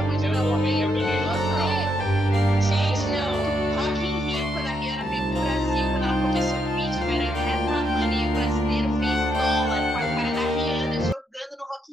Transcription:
Already playing: G1 G2
0.01 D#4 A4 C5
0.34 C4 D#4 A4
1.00 F#1 F#2 D4 F#5
1.33 C4 D4 A4 A#5
1.67 A5
1.99 G1 G2 G4 A#4 G5
2.33 A#3 D4 G4 F5
2.67 D#5
3.00 D2 F#4 A4 D5
3.33 A3 D4 F#4
4.01 D6
4.34 A3 D4 F#4 C6
4.67 A#5
5.01 C2 D#4 F4 C5 A5
5.35 C4 D#4 F4 A#5
5.68 A5
6.02 G5
6.35 C4 D#4 F4 F5
6.68 A5
6.86 G5
7.02 D2 D4 A#4 F5
7.35 A#3 D4 A#4 G5
7.68 A5
7.85 G5
8.02 F5
8.35 A#3 D4 A#4
9.01 A4 C5 F#5
9.34 A3 D4 C5 G5
9.68 F#5
10.01 D#2 A#3 G4 A#4 F5
10.34 G4 A#4 D#5
10.67 D5
11.00 F1 F2 F3 F4 A4 C5

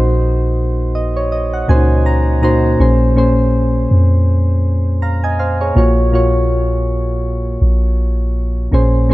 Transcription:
Already playing: A#1 A#2 A#3 D#4 F#4 C5
0.95 D#5
1.16 C#5
1.32 D#5
1.54 F#5
1.68 C#2 A#2 A#3 C#4 F#4 C5 G#5
1.76 D#4
2.06 A#5
2.42 A#2 A#3 D#4 F#4 C5 A#5
2.78 A#1 A#2 A#3 C#4 G#4 C5
3.15 A#2 A#3 C#4 G#4 C5
3.91 F2
5.02 F5 A#5
5.24 D#5 G#5
5.39 C5 F5
5.61 G#4 C#5
5.75 A#1 A#2 A#3 F4 F#4 C#5
6.12 A#2 A#3 F4 F#4 C#5
7.62 A#1
8.71 A#1 A#2 A#3 C#4 G#4 C5
9.08 A#2 A#3 C#4

